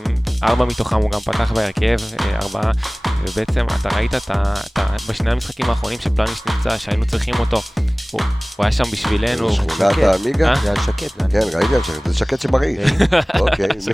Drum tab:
CC |----------------|----------------|----------------|----------------|
HH |xxoxxxoxxxoxxxox|xxoxxxoxxxoxxxox|xxoxxxoxxooxxxox|xxoxxxoxxxoxxxox|
CP |----x-------x---|----x-----x-x---|--x-x-------x---|----x-----x-x---|
BD |o-o-o---o---o---|o---o---o---o---|o-o-o---o---o---|o---o---o---o---|

CC |----------------|----------------|----------------|x---------------|
HH |xxoxxxoxxxoxxxox|xxoxxxoxxxoxxxox|xxoxxxoxxxoxxxox|----------------|
CP |----x-------x---|----x-----x-x---|--x-x-------x---|----------------|
BD |o-o-o---o---o---|o---o---o---o---|o-o-o---o---o---|o---o---o---o---|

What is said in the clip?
ארבע מתוכם הוא גם פתח בהרכב, אה, ארבעה, ובעצם אתה ראית את ה, בשני המשחקים האחרונים שפלניש נפצע, שהיינו צריכים אותו, הוא, היה שם בשבילנו. שכונת. העמיגה? אה? זה על שקט. אני- כן, ראיתי על שקט, זה שקט שמרעיש. אוקיי,